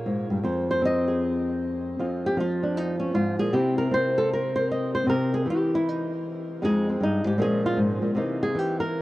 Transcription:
Already playing: A#2 G#3 A#3 G#4
0.06 G#2
0.30 G2
0.44 F2 C5
0.71 C5
0.82 C4 D#5
1.08 G#4
1.99 F2 F4
2.26 G4
2.37 F3 F4
2.64 D4
2.78 D#4
3.00 C#4
3.14 G#2 F4
3.39 A#2 G#4
3.52 C3 C4 E4 G4
3.78 A#4
3.91 C4 C5
4.18 A4
4.33 A#4
4.56 C5
4.72 D#5
4.95 C5
5.07 C3 A#4
5.34 G#4
5.46 E3
5.50 G4
5.75 E4
5.88 D#4
6.62 F2 G#3 C4 D#4 G#4
6.90 C4
7.01 G2 D#4
7.25 G#2 G4
7.38 A#2 F3 G#3 C#4 G#4
7.66 F4
7.77 G#2
8.02 A#2
8.15 C3 E3 A#3 D#4
8.43 G#4
8.55 E3 G4
8.80 A#4

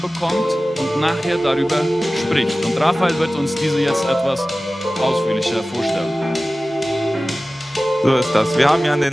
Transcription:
Already playing: E2
0.15 ride
0.28 D2 D3 F3 C4 E4 A4 C5, kick, ride
0.76 A1 A4 D5, kick, hi-hat pedal, ride
1.08 ride
1.23 C2 F4 A4, kick, ride
1.69 E2 F4 A4, kick, hi-hat pedal, ride
2.01 G4 A#4, snare, ride
2.16 G2 F3 A#3 D4, kick, ride
2.48 snare
2.62 E2, kick, hi-hat pedal, ride
2.95 F#3 A#3 E4 G#4
3.09 F#2, kick, ride
3.56 G#2, kick, hi-hat pedal, ride
3.88 F3 A3 E4 G4 A#4 C#5, ride
4.02 F2 C5 E5, kick, ride
4.26 C#5
4.38 B4 D5
4.49 G2, kick, hi-hat pedal, ride
4.81 A4 C5, ride
4.96 E2 F3 A3 E4 G4 A4 C5, kick, ride
5.42 G2 F4 A4, kick, hi-hat pedal, ride
5.74 E4 G4, ride
5.89 E2, kick, ride
6.21 E3 A#3 D4 G4
6.35 D2, kick, hi-hat pedal, ride
6.82 A1, kick, ride
7.14 G3 C#4 F4
7.29 C#2, kick, hi-hat pedal, ride
7.61 ride
7.75 D2 A4 C5, kick, ride
8.07 D3 C4 F4 A4
8.19 E2 C5, kick, hi-hat pedal, ride
8.24 A4 D5
8.54 D3 C4 F4 A4, ride
8.69 D2 F4 A4, kick, ride

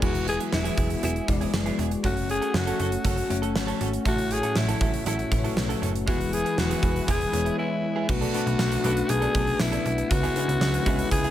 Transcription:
0.01 E1 E3 F#3 G#3 B3 E4 F#4 G#4 B4, kick, crash
0.15 muted clean electric guitar stroke, closed hi-hat
0.27 G#4, muted clean electric guitar stroke, closed hi-hat
0.39 F#3 B3 E4 G#4, closed hi-hat
0.52 E1 E4, muted clean electric guitar stroke, snare
0.64 F#3 B3 E4 G#4, closed hi-hat
0.77 E1 F#3 B3 E4 G#4, kick, closed hi-hat
0.90 muted clean electric guitar stroke, closed hi-hat
1.03 E1 F#3 B3 E4 G#4, closed hi-hat
1.15 muted clean electric guitar stroke, closed hi-hat
1.28 E1 G#3 E4 F#4 D5, muted clean electric guitar stroke, kick, closed hi-hat
1.41 F#3 B3 E4 G#4, closed hi-hat
1.53 F#1, muted clean electric guitar stroke, snare
1.66 F#3 B3 E4 G#4, closed hi-hat
1.78 E1 F#3 B3 E4 G#4, closed hi-hat
1.91 muted clean electric guitar stroke, closed hi-hat
2.03 F#1 A3 C#4 F#4 A4 C#5, kick, closed hi-hat
2.17 muted clean electric guitar stroke, closed hi-hat
2.29 G#4, muted clean electric guitar stroke, closed hi-hat
2.41 A3 C#4 F#4 A4, closed hi-hat
2.54 F#1 F#4, muted clean electric guitar stroke, snare
2.67 A3 C#4 F#4 A4, closed hi-hat
2.79 F#1 A3 C#4 F#4 A4, closed hi-hat
2.92 muted clean electric guitar stroke, closed hi-hat
3.04 F#1 A3 C#4 F#4 A4, kick, closed hi-hat
3.17 muted clean electric guitar stroke, closed hi-hat
3.29 F#1 A3 C#4 F#4 C#5, muted clean electric guitar stroke, closed hi-hat
3.42 A3 C#4 F#4 A4, closed hi-hat
3.55 G#1, muted clean electric guitar stroke, snare
3.67 A3 C#4 F#4 A4, closed hi-hat
3.80 G#1 A3 C#4 F#4 A4, closed hi-hat
3.93 closed hi-hat
4.05 A1 A2 F#3 A3 C#4 E4 F#4 A4 C#5, kick, closed hi-hat
4.18 muted clean electric guitar stroke, closed hi-hat
4.31 G#4, muted clean electric guitar stroke, closed hi-hat
4.43 F#3 C#4 E4 A4, closed hi-hat
4.56 A1 E4, muted clean electric guitar stroke, snare
4.68 F#3 C#4 E4 A4, closed hi-hat
4.81 A1 F#3 C#4 E4 A4, kick, closed hi-hat
4.93 muted clean electric guitar stroke, closed hi-hat
5.06 A1 F#3 C#4 E4 A4, closed hi-hat
5.19 muted clean electric guitar stroke, closed hi-hat
5.31 A1 A3 E4 F#4 B4, muted clean electric guitar stroke, kick, closed hi-hat
5.39 C#5
5.44 F#3 C#4 E4 A4, closed hi-hat
5.57 B1, muted clean electric guitar stroke, snare
5.69 F#3 C#4 E4 A4, closed hi-hat
5.82 F#1 F#3 C#4 E4 A4, closed hi-hat
5.94 muted clean electric guitar stroke, closed hi-hat
6.06 E1 E3 G#3 B3 E4 F#4 G#4 B4, kick, closed hi-hat
6.20 muted clean electric guitar stroke, closed hi-hat
6.32 G#4, muted clean electric guitar stroke, closed hi-hat
6.44 G#3 B3 E4 G#4, closed hi-hat
6.57 E1 F#4, muted clean electric guitar stroke, snare
6.70 G#3 B3 E4 G#4, closed hi-hat
6.82 E1 G#3 B3 E4 G#4, kick, closed hi-hat
6.95 muted clean electric guitar stroke, closed hi-hat
7.07 E1 G#3 B3 E4 G#4, kick, closed hi-hat
7.20 muted clean electric guitar stroke, closed hi-hat
7.33 E1 G#3 B3 E4 C#5, muted clean electric guitar stroke, closed hi-hat
7.45 G#3 B3 E4 G#4, closed hi-hat
7.58 G#3 B3 E4 G#4
7.71 muted clean electric guitar stroke
7.83 muted clean electric guitar stroke
7.96 G#3 B3 E4 G#4
8.08 B1 B2 A3 B3 D4 F#4 B4, muted clean electric guitar stroke, kick, crash
8.21 F#3 B3 D4 A4, closed hi-hat
8.33 F#3 A3 B3 D4 F#4 A4 B4, closed hi-hat
8.46 B1, closed hi-hat
8.59 B1, snare, tambourine
8.71 muted clean electric guitar stroke, closed hi-hat
8.84 B1 F#3 A3 B3 C#4 D4 F#4 A4 B4, closed hi-hat
8.91 D4
8.96 muted clean electric guitar stroke, closed hi-hat
9.09 B1 G#4, muted clean electric guitar stroke, closed hi-hat
9.21 F#3 B3 D4 A4, closed hi-hat
9.34 B1 F#3 B3 D4 A4, kick, closed hi-hat
9.47 muted clean electric guitar stroke, closed hi-hat
9.60 B1 E4, muted clean electric guitar stroke, snare, tambourine
9.72 F#3 B3 D4 A4, closed hi-hat
9.85 B1, muted clean electric guitar stroke, closed hi-hat
9.98 muted clean electric guitar stroke, closed hi-hat
10.10 C#2 C#3 G#3 C#4 E4 F#4 B4, muted clean electric guitar stroke, kick, closed hi-hat
10.23 G#3 B3 E4 G#4, closed hi-hat
10.36 G#3 B3 C#4 D4 E4 G#4 B4, closed hi-hat
10.42 E4
10.48 C#2, muted clean electric guitar stroke, closed hi-hat
10.61 C#2, snare, tambourine
10.74 muted clean electric guitar stroke, closed hi-hat
10.86 C#2 G#3 B3 C#4 E4 G#4 B4, kick, closed hi-hat
10.99 muted clean electric guitar stroke, closed hi-hat
11.11 C#2 G#4, muted clean electric guitar stroke, kick, closed hi-hat
11.24 G#3 B3 E4 G#4, closed hi-hat

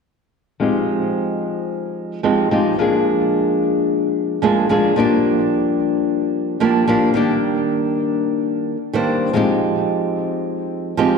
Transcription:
0.60 F3 G#3 C4 D#4 G4
2.23 F3 G#3 C4 D#4 G4
2.51 F3 G#3 C4 D#4 G4
2.78 F3 G#3 A#3 D4 G#4
4.42 F3 G#3 A#3 D4 G#4
4.69 F3 G#3 A#3 D4 G#4
4.96 F3 G3 A#3 D4 G4
6.60 F3 G3 A#3 D4 G4
6.87 F3 G3 A#3 D4 G4
7.14 D#3 G3 A#3 D4 G4
8.93 D#3 G3 A#3 D4 C5
9.33 F3 G#3 C4 D#4 G4
10.97 F3 G#3 C4 D#4 G4

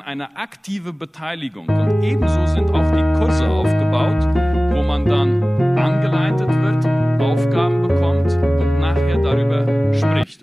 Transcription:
1.68 G#2 D#3 D#4 D#5
1.86 G#3 G4 G#4
2.21 D#2 D#3 D#4 D#5
2.56 G3 G4 G#4
2.75 D#2 D#3 D#4 D#5
2.92 D#3 D#4 D#5
3.28 D#3 D#4 D#5
3.47 F#3 F#4 A#4
3.63 G#2 D#3 D#4 D#5
3.99 D#3 D#4 D#5
4.17 C#2
4.35 F3 F4 F5
4.53 F3 F4 F5
4.71 G#3 G#4 C5
5.05 G#2 F3 F4 F5
5.42 G#3 G#4 C5
5.58 C3 F3 F4 F5
5.76 D#3 D#4 D#5
6.12 D#3 D#4 D#5
6.30 F#3 F#4 A#4
6.47 B2 D#3 D#4 D#5
6.84 D#3 D#4 D#5
7.00 A#2
7.19 C#3 C#4 C#5
7.37 C#3 C#4 C#5
7.55 F3 F4 G#4
7.89 F2 C#3 C#4 C#5
8.25 F3 F4 G#4
8.42 D#2 C#3 C#4 C#5
8.60 C#3 C#4 C#5
8.96 C#3 C#4 C#5
9.14 G3 G4 A#4
9.31 A#2 C#3 C#4 C#5
9.67 C#3 C#4 C#5
9.84 G#2
10.02 D#3 D#4 D#5

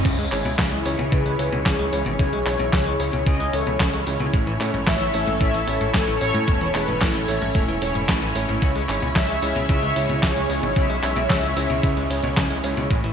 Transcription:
0.05 C#2 C#3 E3 C#4 E4 C#5, kick, closed hi-hat, crash
0.19 C#2 G#3, closed hi-hat
0.32 G#1 G#3 C#4 E4 C#5, clap, open hi-hat
0.45 C#2 B2, closed hi-hat
0.59 C#2 C#3 E4 G#4, kick, snare, clap, closed hi-hat
0.72 C#2 G#3, closed hi-hat
0.85 C#2 G#3 C#4 E4 C#5, open hi-hat
0.99 C#2 B2, closed hi-hat
1.12 C#2 C#3 G#4 B4, kick, closed hi-hat
1.26 C#2 G#3, closed hi-hat
1.39 C#2 G#3 C#4 E4 C#5, open hi-hat
1.53 C#2 B2, closed hi-hat
1.66 C#2 C#3 G#4 C#5, kick, snare, clap, closed hi-hat
1.79 C#2 G#3, closed hi-hat
1.93 C#2 G#3 C#4 E4 C#5, open hi-hat
2.06 G#1 B2, closed hi-hat
2.19 B1 C#3 G#4 C#5, kick, closed hi-hat
2.33 B1 G#3, closed hi-hat
2.46 B1 G#3 C#4 E4 C#5, clap, open hi-hat
2.59 B1 B2, closed hi-hat
2.73 C#2 C#3, kick, snare, clap, closed hi-hat
2.86 C#2 G#3, closed hi-hat
3.00 C#2 G#3 C#4 E4 C#5, open hi-hat
3.13 C#2 B2, closed hi-hat
3.27 C#2 C#3 G#4 D#5, kick, closed hi-hat
3.40 C#2 G#3, closed hi-hat
3.53 C#2 E3 C#4 E4 A4 C#5, open hi-hat
3.67 C#2 B2, closed hi-hat
3.80 C#2 C#3, kick, snare, clap, closed hi-hat
3.93 C#2 G#3, closed hi-hat
4.07 C#2 G#3 C#4 E4 C#5, open hi-hat
4.20 C#2 B2, closed hi-hat
4.34 A1 A2 A4, kick, closed hi-hat
4.47 A1 E3, closed hi-hat
4.60 A2 A3 C#4 E4 C#5, clap, open hi-hat
4.74 A1 G#2, closed hi-hat
4.87 A1 A2 C#5 E5, kick, snare, clap, closed hi-hat
5.01 A1 E3, closed hi-hat
5.14 A1 A3 C#4 E4 C#5, open hi-hat
5.27 A1 G#2, closed hi-hat
5.41 A1 A2 C#5 E5, kick, closed hi-hat
5.54 A1 E3, closed hi-hat
5.67 A1 A3 C#4 E4 C#5, open hi-hat
5.81 A1 G#2, closed hi-hat
5.94 A1 A2 A4 C#5, kick, snare, clap, closed hi-hat
6.08 A1 E3, closed hi-hat
6.21 A1 A3 C#4 E4 A4 C#5, open hi-hat
6.35 G#2 A2, closed hi-hat
6.48 E1 A2, kick, closed hi-hat
6.61 E1 E3, closed hi-hat
6.75 E1 A3 C#4 E4 G#4 B4 C#5, clap, open hi-hat
6.88 E1 G#2, closed hi-hat
7.01 A1 A2 E4 A4, kick, snare, clap, closed hi-hat
7.15 A1 E3, closed hi-hat
7.28 A1 A3 C#4 E4 C#5, open hi-hat
7.42 A1 G#2, closed hi-hat
7.55 E1 A2, kick, closed hi-hat
7.68 E1 E3, closed hi-hat
7.82 E1 A3 C#4 E4 C#5, open hi-hat
7.95 E1 G#2, closed hi-hat
8.09 A1 A2, kick, snare, clap, closed hi-hat
8.22 A1 E3, closed hi-hat
8.35 A1 A3 C#4 E4 C#5, open hi-hat
8.49 A1 G#2, closed hi-hat
8.62 C#2 C#3 G#3, kick, closed hi-hat
8.75 C#2 G#3, closed hi-hat
8.89 G#1 G#3 C#4 E4 C#5, clap, open hi-hat
9.02 C#2 B2, closed hi-hat
9.16 C#2 C#3 C#5 E5, kick, snare, clap, closed hi-hat
9.29 C#2 G#3, closed hi-hat
9.42 C#2 G#3 C#4 E4 C#5, open hi-hat
9.56 C#2 B2, closed hi-hat
9.69 C#2 C#3 C#5 E5, kick, closed hi-hat
9.83 C#2 G#3, closed hi-hat
9.96 C#2 G#3 C#4 E4 C#5, open hi-hat
10.09 C#2 B2, closed hi-hat
10.23 C#2 C#3 G#4 C#5, kick, snare, clap, closed hi-hat
10.36 C#2 G#3, closed hi-hat
10.50 C#2 G#3 C#4 E4 C#5, open hi-hat
10.63 G#1 B2, closed hi-hat
10.76 B1 C#3 C#5 E5, kick, closed hi-hat
10.90 B1 G#3, closed hi-hat
11.03 B1 G#3 C#4 E4 C#5, clap, open hi-hat
11.16 B1 B2, closed hi-hat
11.30 C#2 C#3, kick, snare, clap, closed hi-hat
11.43 C#2 G#3, closed hi-hat
11.57 C#2 G#3 C#4 E4 C#5, open hi-hat
11.70 C#2 B2, closed hi-hat
11.83 C#2 C#3, kick, closed hi-hat
11.97 C#2 G#3, closed hi-hat
12.10 C#2 G#3 C#4 E4 C#5, open hi-hat
12.24 C#2 B2, closed hi-hat
12.37 C#2 C#3, kick, snare, clap, closed hi-hat
12.50 C#2 G#3, closed hi-hat
12.64 C#2 G#3 C#4 E4 C#5, open hi-hat
12.77 C#2 B2, closed hi-hat
12.90 A1 A2 C#4 E4 A4 C#5, kick, closed hi-hat
13.04 A1 E3, closed hi-hat

